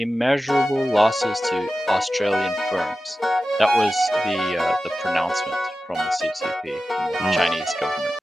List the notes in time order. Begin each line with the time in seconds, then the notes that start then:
0.48 F#4 A#4 C#5 F#5
0.78 D#5
0.96 F#4 A#4 C#5 F#5
1.21 F#4 A#4 B4 C#5 F#5
1.42 F#4 A#4 C#5 F#5
1.66 D#5
1.87 D#4 B4 C#5 D#5 F#5
2.08 B4
2.22 D#5
2.31 D#4 B4 D#5 F#5
2.57 D#4 B4 D#5 F#5
2.77 D#4 B4 D#5 F#5
3.21 F#4 A#4 C#5 F#5
3.45 C#5
3.63 F#4 A#4 G#5
3.67 C#5 F#5
3.89 F#5
4.10 F#4 A#4 D#5 F#5
4.14 C#5
4.33 C#5
4.38 F#4 A#4 C#5 F#5
4.57 F#4 B4 C#5 F#5
4.93 D#5
5.00 C#5
5.05 F#4 B4 C#5 F#5
5.28 F#4 B4 C#5 F#5
5.51 F#4 B4 C#5 F#5
5.95 F#4 F#5
5.99 A#4 D#5 F#5
6.21 D#5
6.41 F#4 A#4 C#5 D#5 F#5
6.68 B4
6.89 F#4 A#4 D#5 F#5
7.14 F#4 A#4 D#5 F#5
7.35 F#4 A4 D5 E5
7.60 F#5
7.68 E5
7.77 F#4 D5
7.82 A4 D5 E5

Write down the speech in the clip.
immeasurable losses to Australian firms. That was the uh, the pronouncement from the CCP, from the Mm. Chinese government,